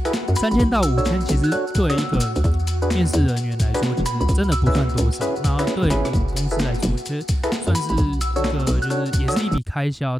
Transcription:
Already playing: ambient pad F#4 F#5
0.05 synth stab E4 G#4 A4 B4, finger snap, closed hi-hat, maracas
0.13 snare, closed hi-hat, maracas
0.28 fm bass F#2, maracas
0.36 synth bell B5, finger snap, closed hi-hat, maracas
0.51 fm bass A1, synth bell B5, maracas
0.59 fm bass B1, kick, closed hi-hat, maracas
0.75 maracas
0.83 synth bell E6, closed hi-hat, maracas
0.97 synth stab D4 F#4 A4 C#5, synth bell E6, maracas
1.06 finger snap, snare, closed hi-hat, maracas
1.21 maracas
1.29 fm bass B1, closed hi-hat, maracas
1.44 synth bell F#6, closed hi-hat, maracas
1.52 synth stab D4 F#4 A4 C#5, synth bell F#6, closed hi-hat, maracas
1.67 maracas
1.75 kick, closed hi-hat, maracas
1.90 synth stab D4 F#4 A4 C#5, synth bell E6, finger snap, closed hi-hat, maracas
1.98 snare, closed hi-hat, maracas
2.13 fm bass F#1, maracas
2.20 finger snap, closed hi-hat, maracas
2.36 fm bass D2, closed hi-hat, maracas
2.44 fm bass E2, kick, closed hi-hat, maracas
2.59 maracas
2.67 closed hi-hat, maracas
2.82 synth stab D4 F#4 G#4 B4, maracas
2.90 finger snap, snare, closed hi-hat, maracas
3.05 maracas
3.13 fm bass E2, closed hi-hat, maracas
3.28 closed hi-hat, maracas
3.37 closed hi-hat, maracas
3.52 maracas
3.60 kick, closed hi-hat, maracas
3.74 synth stab D4 F#4 G#4 B4, finger snap, closed hi-hat, maracas
3.83 snare, closed hi-hat, maracas
3.97 fm bass E1, maracas
4.06 synth bell B5, finger snap, closed hi-hat, maracas
4.21 fm bass C#2, synth bell B5, maracas
4.29 fm bass C#2, kick, closed hi-hat, maracas
4.44 maracas
4.52 synth bell E6, closed hi-hat, maracas
4.66 synth stab C#4 E4 G#4 B4, synth bell E6, kick, maracas
4.75 finger snap, snare, closed hi-hat, maracas
4.89 maracas
4.98 fm bass C#2, closed hi-hat, maracas
5.13 closed hi-hat, maracas
5.21 synth stab C#4 E4 G#4 B4, closed hi-hat, maracas
5.36 maracas
5.44 kick, closed hi-hat, maracas
5.59 synth stab C#4 E4 G#4 B4, finger snap, closed hi-hat, maracas
5.67 snare, closed hi-hat, maracas
5.82 fm bass G#1, kick, maracas
5.90 fm bass G#1, synth stab C#4 E4 G#4 B4, cross-stick, closed hi-hat, maracas
6.05 cross-stick, closed hi-hat, maracas
6.13 fm bass F#1, ambient pad F#4 F#5, kick, closed hi-hat, maracas
6.28 maracas
6.37 closed hi-hat, maracas
6.51 synth stab E4 G#4 A4 B4, maracas
6.59 finger snap, snare, closed hi-hat, maracas
6.74 maracas
6.82 fm bass F#1, closed hi-hat, maracas
6.97 closed hi-hat, maracas
7.06 closed hi-hat, maracas
7.21 maracas
7.28 kick, closed hi-hat, maracas
7.43 synth stab E4 G#4 A4 B4, finger snap, closed hi-hat, maracas
7.52 snare, closed hi-hat, maracas
7.66 fm bass F#2, maracas
7.75 synth bell B5, finger snap, closed hi-hat, maracas
7.89 fm bass A1, synth bell B5, maracas
7.97 fm bass B1, kick, closed hi-hat, maracas
8.13 maracas
8.21 synth bell E6, closed hi-hat, maracas
8.36 synth stab D4 F#4 A4 C#5, synth bell E6, maracas
8.44 finger snap, snare, closed hi-hat, maracas
8.59 maracas
8.67 fm bass B1, closed hi-hat, maracas
8.82 synth bell F#6, closed hi-hat, maracas
8.90 synth stab D4 F#4 A4 C#5, synth bell F#6, closed hi-hat, maracas
9.06 maracas
9.13 kick, closed hi-hat, maracas
9.28 synth stab D4 F#4 A4 C#5, synth bell E6, finger snap, closed hi-hat, maracas
9.36 snare, closed hi-hat, maracas
9.51 fm bass F#1, maracas

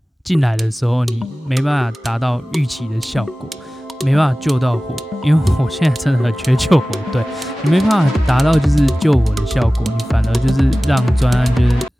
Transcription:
0.35 analog synth bass A1, ambient pad C4, low bongo
0.59 closed hi-hat
0.67 ambient pad A4
0.84 analog synth bass A1
1.08 analog synth bass E2, closed hi-hat, low bongo
1.22 low conga, high woodblock
1.56 analog synth bass G1, synth pluck G4, ambient pad E5, closed hi-hat
1.70 analog synth bass A1, synth pluck G4, ambient pad C6
1.81 low bongo
1.95 closed hi-hat
2.06 closed hi-hat
2.30 analog synth bass A1
2.54 closed hi-hat, low bongo, high woodblock
2.79 analog synth bass A1
3.03 analog synth bass E2, closed hi-hat
3.17 low conga
3.28 low bongo
3.52 analog synth bass G1, closed hi-hat
3.66 analog synth bass A1
3.90 closed hi-hat, high woodblock
4.01 closed hi-hat, low bongo
4.14 low conga
4.25 analog synth bass A1, riser
4.49 closed hi-hat
4.74 analog synth bass A1, low bongo
4.98 analog synth bass E2, closed hi-hat
5.12 low conga
5.23 high woodblock
5.47 analog synth bass G1, closed hi-hat, low bongo
5.61 analog synth bass A1
5.85 closed hi-hat
5.96 closed hi-hat
6.20 analog synth bass A1, low bongo
6.45 closed hi-hat
6.58 high woodblock
6.69 analog synth bass A1
6.93 analog synth bass E2, closed hi-hat, low bongo
7.07 low conga
7.42 analog synth bass G1, closed hi-hat
7.56 analog synth bass A1
7.66 closed hi-hat, low bongo
7.80 closed hi-hat
7.91 closed hi-hat, high woodblock
8.05 low conga
8.15 analog synth bass A1, synth arpeggio sound A3, kick, riser, low bongo
8.29 closed hi-hat
8.40 closed hi-hat
8.53 synth arpeggio sound A3, closed hi-hat
8.64 analog synth bass A1, kick
8.78 synth arpeggio sound G3, closed hi-hat
8.88 analog synth bass E2, closed hi-hat, low bongo
9.02 synth arpeggio sound A3, closed hi-hat, low conga, high woodblock
9.13 kick
9.26 closed hi-hat
9.37 analog synth bass G1, synth arpeggio sound A3, synth pluck G4, closed hi-hat
9.51 analog synth bass A1, synth pluck G4, closed hi-hat
9.62 synth arpeggio sound G3, kick, low bongo
9.75 closed hi-hat
9.86 synth arpeggio sound A3, closed hi-hat
10.00 closed hi-hat
10.10 analog synth bass A1, kick
10.24 synth arpeggio sound A3, closed hi-hat
10.35 closed hi-hat, low bongo, high woodblock
10.48 synth arpeggio sound G3, closed hi-hat
10.59 analog synth bass A1, kick
10.73 synth arpeggio sound A3, closed hi-hat
10.84 analog synth bass E2, closed hi-hat
10.97 closed hi-hat, low conga
11.08 synth arpeggio sound A3, kick, low bongo
11.22 closed hi-hat
11.32 analog synth bass G1, synth arpeggio sound G3, closed hi-hat
11.46 analog synth bass A1, closed hi-hat
11.57 synth arpeggio sound A3, kick
11.70 closed hi-hat, high woodblock
11.81 closed hi-hat, low bongo

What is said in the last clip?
进来的时候你没办法达到预期的效果，没办法救到火，因为我现在真的很缺救火队，你没办法达到就是救火的效果，你反而就是让专案就是。